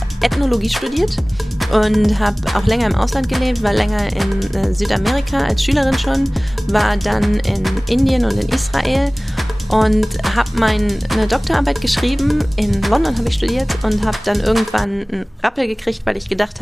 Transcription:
0.10 D1, open hi-hat
0.22 D1, cross-stick, closed hi-hat
0.32 kick, clap, closed hi-hat
0.43 closed hi-hat
0.53 D1, open hi-hat
0.65 D1, closed hi-hat
0.75 clap, closed hi-hat
0.86 cross-stick, closed hi-hat
0.97 D1, open hi-hat
1.08 D1, closed hi-hat
1.18 kick, closed hi-hat
1.29 closed hi-hat
1.40 F#1, cross-stick, open hi-hat
1.51 F#1, closed hi-hat
1.61 kick, clap, closed hi-hat
1.73 closed hi-hat
1.83 F#1, open hi-hat
1.94 F#1, cross-stick, closed hi-hat
2.04 kick, closed hi-hat
2.16 closed hi-hat
2.26 F#1, open hi-hat
2.37 F#1, closed hi-hat
2.48 kick, clap, closed hi-hat
2.59 cross-stick, closed hi-hat
2.69 F#1, open hi-hat
2.81 F#1, closed hi-hat
2.91 kick, closed hi-hat
3.02 closed hi-hat
3.12 F#1, cross-stick, open hi-hat
3.24 F#1, closed hi-hat
3.34 kick, clap, closed hi-hat
3.45 closed hi-hat
3.56 F#1, open hi-hat
3.67 F#1, cross-stick, closed hi-hat
3.77 kick, clap, closed hi-hat
3.89 closed hi-hat
3.99 F#1, open hi-hat
4.10 F#1, closed hi-hat
4.20 kick, clap, closed hi-hat
4.32 cross-stick, closed hi-hat
4.42 F#1, open hi-hat
4.53 F#1, closed hi-hat
4.63 kick, closed hi-hat
4.75 closed hi-hat
4.85 F#1, cross-stick, open hi-hat
4.96 F#1, closed hi-hat
5.07 kick, clap, closed hi-hat
5.18 closed hi-hat
5.28 F#1, open hi-hat
5.40 F#1, cross-stick, closed hi-hat
5.50 kick, closed hi-hat
5.61 closed hi-hat
5.71 F#1, open hi-hat
5.83 F#1, closed hi-hat
5.93 kick, clap, closed hi-hat
6.04 cross-stick, closed hi-hat
6.15 F#1, open hi-hat
6.26 F#1, closed hi-hat
6.36 kick, closed hi-hat
6.47 closed hi-hat
6.58 F#1, cross-stick, open hi-hat
6.69 F#1, closed hi-hat
6.79 kick, clap, closed hi-hat
6.91 closed hi-hat
7.01 F#1, open hi-hat
7.12 F#1, cross-stick, closed hi-hat
7.22 kick, clap, closed hi-hat
7.34 closed hi-hat
7.44 F#1, open hi-hat
7.55 F#1, closed hi-hat
7.66 kick, clap, closed hi-hat
7.77 cross-stick, closed hi-hat
7.87 F#1, open hi-hat
7.99 F#1, closed hi-hat
8.09 kick, closed hi-hat, ride
8.20 closed hi-hat, ride
8.30 D1, cross-stick, open hi-hat, ride
8.42 D1, closed hi-hat, ride
8.52 kick, clap, closed hi-hat, ride
8.63 closed hi-hat, ride
8.74 D1, open hi-hat, ride
8.85 D1, cross-stick, closed hi-hat, ride
8.95 kick, closed hi-hat, ride
9.06 closed hi-hat, ride
9.17 D1, open hi-hat, ride
9.28 D1, closed hi-hat, ride
9.38 kick, clap, closed hi-hat, ride
9.50 cross-stick, closed hi-hat, ride
9.60 D1, open hi-hat, ride
9.71 D1, closed hi-hat, ride
9.81 kick, closed hi-hat, ride
9.93 closed hi-hat, ride
10.03 D1, cross-stick, open hi-hat, ride
10.14 D1, closed hi-hat, ride
10.25 kick, clap, closed hi-hat, ride
10.36 closed hi-hat, ride
10.46 D1, open hi-hat, ride
10.57 D1, cross-stick, closed hi-hat, ride
10.68 kick, clap, closed hi-hat, ride
10.79 closed hi-hat, ride
10.89 D1, open hi-hat, ride
11.01 D1, closed hi-hat, ride
11.11 kick, clap, closed hi-hat, ride
11.22 cross-stick, closed hi-hat, ride
11.33 D1, open hi-hat, ride
11.44 D1, closed hi-hat, ride
11.54 kick, closed hi-hat, ride
11.65 closed hi-hat, ride
11.76 D1, cross-stick, open hi-hat, ride
11.87 D1, closed hi-hat, ride
11.97 kick, clap, closed hi-hat, ride
12.09 closed hi-hat, ride
12.19 D1, open hi-hat, ride
12.30 D1, cross-stick, closed hi-hat, ride
12.40 kick, closed hi-hat, ride
12.52 closed hi-hat, ride
12.62 D1, open hi-hat, ride
12.73 D1, closed hi-hat, ride
12.84 kick, clap, closed hi-hat, ride
12.95 cross-stick, closed hi-hat, ride
13.05 D1, open hi-hat, ride
13.16 D1, closed hi-hat, ride
13.27 kick, closed hi-hat, ride
13.38 closed hi-hat, ride
13.48 D1, cross-stick, open hi-hat, ride
13.60 D1, closed hi-hat, ride
13.70 kick, clap, closed hi-hat, ride
13.81 closed hi-hat, ride
13.91 D1, open hi-hat, ride
14.03 D1, cross-stick, closed hi-hat, ride
14.13 clap, closed hi-hat, ride
14.24 closed hi-hat, ride
14.35 D1, open hi-hat, ride
14.46 D1, closed hi-hat, ride
14.56 clap, closed hi-hat, ride
14.68 cross-stick, closed hi-hat, ride
14.78 D1, open hi-hat, ride

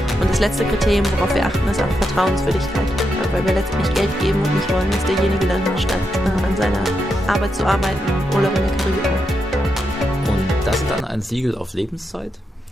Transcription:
Already playing: C#2 C#3 F#3 G#3 B3 C#4 F#4 G#4 B4
0.09 muted clean electric guitar stroke, clap, closed hi-hat, shaker
0.21 muted clean electric guitar stroke, shaker
0.33 C#3 F#4 B4 C#5, kick, closed hi-hat, shaker
0.45 muted clean electric guitar stroke, shaker
0.57 B3 C#4 F#4 G#4, muted clean electric guitar stroke, closed hi-hat, shaker
0.70 muted clean electric guitar stroke, shaker
0.81 C#2 B3 C#4 F#4 G#4 B4 C#5, kick, closed hi-hat, shaker
0.94 muted clean electric guitar stroke, closed hi-hat, shaker
1.06 muted clean electric guitar stroke, clap, closed hi-hat, shaker
1.18 B3 C#4 F#4 B4 C#5, shaker
1.30 C#2 C#5, muted clean electric guitar stroke, closed hi-hat, shaker
1.42 muted clean electric guitar stroke, shaker
1.54 A3 C#4 F#4 A4, kick, closed hi-hat, shaker
1.66 muted clean electric guitar stroke, shaker
1.78 C#2 B4, muted clean electric guitar stroke, closed hi-hat
1.90 A3 C#4 F#4 A4 B4, kick, shaker
2.03 muted clean electric guitar stroke, clap, closed hi-hat, shaker
2.15 muted clean electric guitar stroke, shaker
2.27 C#3 C#4 F#4 A4 C#5, kick, closed hi-hat, shaker
2.39 muted clean electric guitar stroke, shaker
2.51 A3 C#4 F#4 A4, muted clean electric guitar stroke, kick, closed hi-hat, shaker
2.63 muted clean electric guitar stroke, shaker
2.75 C#2 A3 C#4 F#4 A4 B4, kick, closed hi-hat, shaker
2.87 muted clean electric guitar stroke, closed hi-hat, shaker
2.99 A4, muted clean electric guitar stroke, clap, closed hi-hat, shaker
3.11 A3 C#4 F#4 A4, shaker
3.24 C#2 A4, kick, closed hi-hat, shaker
3.36 muted clean electric guitar stroke, shaker
3.47 D3 B3 D4 F#4 A4 C#5, kick, closed hi-hat, shaker
3.60 muted clean electric guitar stroke, shaker
3.72 D2, muted clean electric guitar stroke, closed hi-hat
3.84 B3 D4 F#4 A4 B4, kick, shaker
3.96 muted clean electric guitar stroke, clap, closed hi-hat, shaker
4.08 muted clean electric guitar stroke, shaker
4.20 D3 D4 F#4 A4, kick, closed hi-hat, shaker
4.32 muted clean electric guitar stroke, shaker
4.45 B3 D4 F#4 B4, muted clean electric guitar stroke, closed hi-hat, shaker
4.57 muted clean electric guitar stroke, shaker
4.69 D2 B3 D4 F#4 A4 B4 C#5, kick, closed hi-hat, shaker
4.81 muted clean electric guitar stroke, closed hi-hat, shaker
4.93 muted clean electric guitar stroke, clap, closed hi-hat, shaker
5.05 B3 D4 F#4 A4, shaker
5.17 D2 C#5, muted clean electric guitar stroke, closed hi-hat, shaker
5.29 muted clean electric guitar stroke, shaker
5.41 C#3 A3 C#4 F#4 A4, kick, closed hi-hat, shaker
5.54 shaker
5.66 F#2 B4, muted clean electric guitar stroke, closed hi-hat, shaker
5.77 A3 C#4 F#4 A4, kick, shaker
5.90 muted clean electric guitar stroke, clap, closed hi-hat, shaker
6.02 muted clean electric guitar stroke, shaker
6.14 F#3 C#4 F#4 A4 C#5, kick, closed hi-hat, shaker
6.26 muted clean electric guitar stroke, closed hi-hat, shaker
6.38 A3 C#4 F#4 G#4, kick, closed hi-hat, shaker
6.50 muted clean electric guitar stroke, shaker
6.62 F#2 A3 C#4 F#4 A4 B4, kick, closed hi-hat, shaker
6.74 muted clean electric guitar stroke, closed hi-hat, shaker
6.86 A4, clap, closed hi-hat, shaker
6.99 A3 C#4 F#4 A4, shaker
7.11 F#2 A4, kick, open hi-hat, shaker
7.23 muted clean electric guitar stroke, shaker
7.35 G#3 B3 C#4 F#4 G#4 B4 C#5, kick, closed hi-hat, shaker
7.47 muted clean electric guitar stroke, shaker
7.59 C#2, muted clean electric guitar stroke, closed hi-hat
7.71 B3 C#4 F#4 G#4 B4, kick, shaker
7.83 clap, closed hi-hat, shaker
7.95 muted clean electric guitar stroke, shaker
8.07 C#3 C#4 F#4 B4, kick, closed hi-hat, shaker
8.20 muted clean electric guitar stroke, shaker
8.31 B3 C#4 F#4 G#4, muted clean electric guitar stroke, closed hi-hat, shaker
8.44 muted clean electric guitar stroke, shaker
8.56 C#2 B3 C#4 F#4 B4 C#5, kick, closed hi-hat, shaker
8.68 muted clean electric guitar stroke, closed hi-hat, shaker
8.80 clap, closed hi-hat, shaker
8.92 B3 C#4 F#4 G#4, muted clean electric guitar stroke, shaker
9.04 C#2 C#4 F#4 B4 C#5, closed hi-hat, shaker
9.17 muted clean electric guitar stroke, shaker
9.28 F#3 A3 C#4 F#4 A4, kick, closed hi-hat, shaker
9.41 muted clean electric guitar stroke, shaker
9.53 C#2 B4, muted clean electric guitar stroke, closed hi-hat
9.65 A3 C#4 F#4 A4, kick, shaker
9.77 muted clean electric guitar stroke, clap, closed hi-hat, shaker
9.89 muted clean electric guitar stroke, shaker
10.01 C#3 C#4 F#4 A4 C#5, kick, closed hi-hat, shaker
10.13 muted clean electric guitar stroke, shaker
10.25 A3 C#4 F#4 A4, muted clean electric guitar stroke, kick, closed hi-hat, shaker
10.37 muted clean electric guitar stroke, shaker
10.49 C#2 A3 C#4 F#4 G#4 A4 B4, kick, closed hi-hat, shaker
10.62 muted clean electric guitar stroke, closed hi-hat, shaker
10.73 C#4 F#4 A4, clap, closed hi-hat, shaker
10.86 A3 C#4 F#4 A4, muted clean electric guitar stroke, shaker

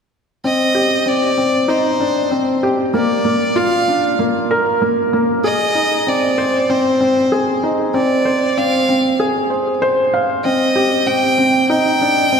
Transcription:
0.44 C4 D#5
0.75 G4
1.06 C4 D5
1.38 C4
1.68 D#4 C5
2.00 D4
2.31 C4
2.63 G4
2.94 A#3 D5
3.25 A#3
3.56 F4 F5
3.88 D4
4.19 A#3
4.51 A#4
4.82 A#3
5.13 A#3
5.44 G#4 D#5
5.75 D#4
6.07 C4 D5
6.38 C5
6.70 C4 C5
7.01 C4
7.32 G#4
7.63 D#4
7.94 C4 D5
8.25 C5
8.57 C4 F5
8.89 C4
9.20 G#4
9.50 C5
9.82 C5
10.14 F5
10.45 C4 D#5
10.76 G4
11.07 C4 G5
11.38 C4
11.70 D#4 G5
12.02 D4
12.32 C4

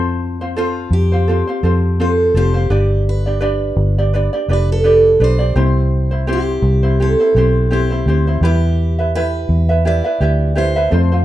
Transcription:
Already playing: F2 C4 F4 A4 C5
0.41 C4 F4 C5
0.56 C4 F4 A4 C5
0.91 F2 G4
1.12 C4 F4 C5
1.28 C4 F4 A4 C5
1.47 C4 F4 C5
1.63 F2 C4 F4 A4 C5
2.00 C4 F4 A4 C5
2.34 F1 C4 F4 G4 A4 C5
2.54 C4 F4 C5
2.70 G1 D4 G4 B4 D5
3.09 B4
3.26 D4 G4 D5
3.41 D4 G4 B4 D5
3.76 G1
3.98 D4 G4 D5
4.14 D4 G4 B4 D5
4.33 D4 G4 D5
4.48 F1 D4 G4 B4 D5
4.53 B4
4.72 A4
4.84 D4 G4 B4 D5
5.20 B1 D4 G4 B4 D5
5.24 C5
5.39 D4 G4 D5
5.54 C2 G3 C4 E4 G4 C5
6.11 C4 E4 C5
6.27 C4 E4 G4 C5
6.33 G4
6.62 C2
6.83 C4 E4 C5
7.00 C4 E4 G4 A4 C5
7.20 C4 E4 C5
7.35 B1 C4 E4 G4 C5
7.71 C4 E4 G4 C5
7.90 C4 E4 C5
8.06 D2 C4 E4 G4 C5
8.27 C4 E4 C5
8.40 E2 G3 E4 G4 B4 B5
8.44 G4 E5
8.99 E4 B4 E5
9.15 E4 G4 B4 E5
9.49 E2
9.69 E4 B4 E5
9.85 E4 G4 B4 D5 E5
10.04 E4 B4 E5
10.21 D2 E4 G4 B4 E5
10.56 E4 G4 B4 C5 E5
10.76 E4 B4 E5
10.90 F2 A3 C4 F4 A4 C5
10.94 C5
11.12 C4 F4 C5

